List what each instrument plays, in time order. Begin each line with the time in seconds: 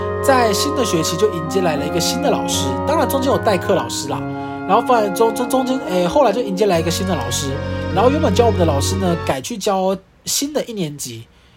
Already playing: harp F#2 G#3 F#4, bassoon F#3, clarinet G#4, oboe D#5, flute C6
0.31 harp C4
0.67 harp G#4
1.04 harp G#3
1.40 harp F#3, clarinet C4
1.76 harp F2, bassoon F3, clarinet C#4, oboe F5, flute G#5
2.14 harp C#4 G#4
2.53 harp F#2, bassoon F#3, oboe D#5, flute A#5
2.90 harp D#4 F#4, clarinet D#4
3.29 harp G#2, bassoon G#3, clarinet F4, oboe F#5, flute C6
3.70 harp C4 F#4, clarinet D#4
4.11 harp C#3, bassoon C#3, clarinet C#4, oboe F5, flute G#5
4.54 harp C#4
4.95 bassoon F3, harp F4
5.39 bassoon D#3, harp G#4
5.82 bassoon C#3, harp C#4, clarinet D#4
6.27 bassoon F3, harp G#3, clarinet C#4
6.72 double bass section F#1, harp F#2, cello section F#2, viola section A#3, violin section A#4 F#5, clarinet C#5, triangle
7.13 harp C#3, viola section C#4
7.51 harp C#4, viola section D#4, violin section A#4 A#5, clarinet C5
7.91 harp C#3, clarinet A#4
8.30 harp A#3, clarinet G#4, violin section A#5
8.68 harp C#3, clarinet F#4
9.05 double bass section F#1, harp F#2, cello section F#2, viola section C#4, clarinet A4, violin section C#5 A5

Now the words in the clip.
在新的学期就迎接来了一个新的老师，当然中间有代课老师啦。然后反正中中中间，诶，后来就迎接来一个新的老师。然后原本教我们的老师呢，改去教新的一年级。